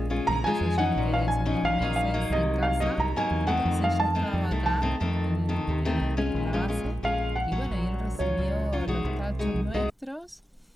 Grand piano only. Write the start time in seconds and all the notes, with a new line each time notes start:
0.27 A#5
0.44 G#5
0.78 F#5
1.14 F5
1.28 G#5
1.65 F5
1.96 F5
2.33 D#5
2.63 F5
2.80 D#5
3.00 A#5
3.17 G#5
3.47 F#5
3.84 F5
4.00 A5
4.66 A5
7.05 F5
7.36 F#5
8.19 C#5
9.75 D#5